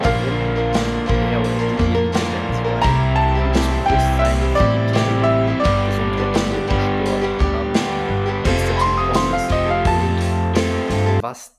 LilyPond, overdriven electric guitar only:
\new Staff \with { instrumentName = "Overdriven electric guitar" } { \time 4/4 \key f \major \tempo 4 = 86 <bes, d bes d' f'>4. <bes, d bes d' f'>4. <bes, d bes d' f'>4 | <c e g c' e'>4. <c e g c' e'>4. <c e g c' e'>4 | <g, d g b d' g'>4. <g, d g b d' g'>4. <g, d g b d' g'>4 | <f a c' f'>4. <f a c' f'>4. <f a c' f'>4 | }